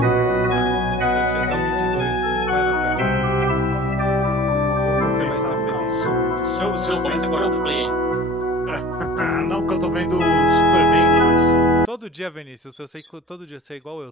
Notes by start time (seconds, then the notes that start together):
0.02 B1 B2 F#4 B4 D#5
0.26 F#3
0.50 B3 G#5
0.75 F#3
1.00 B3 B4 D#5 F#5
1.25 F#3
1.50 E3 A5
1.74 F#3
1.99 B1 B2 G#5
2.24 A4
2.48 F#4 F#5
2.73 D#4
2.98 C2 C3 C5 E5 G5
3.24 G4
3.49 E4 E5
3.74 G3
3.99 G4 D5
4.25 E4
4.49 D4
4.76 G4
5.00 A1 A2 E4 A4 C5
5.27 E4
5.53 A3
5.78 E4
6.05 B1 B2 E4 F#4 C5
6.32 E4
6.58 F#3
6.84 E4
7.11 F#3 E4 F#4 B4
7.36 E4
7.62 D#4
7.88 E4
8.15 B1 B2
8.41 F#4
8.69 D#4
8.93 F#4
9.19 E1 E2 E3 G#3 E4
10.20 G#4 E5 G#5
11.20 B3 G#4 B4